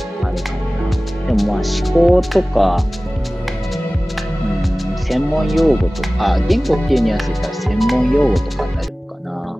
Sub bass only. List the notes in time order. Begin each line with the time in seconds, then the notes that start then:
0.23 F#1
0.84 A1
0.92 F#1
1.85 F#1
2.23 F#1
2.78 E1
3.94 E1
4.56 F#1
4.64 E1
5.57 E1
5.95 E1
6.04 B1
6.27 B1
6.41 E1
6.50 F#1
7.66 F#1
8.27 A1
8.36 F#1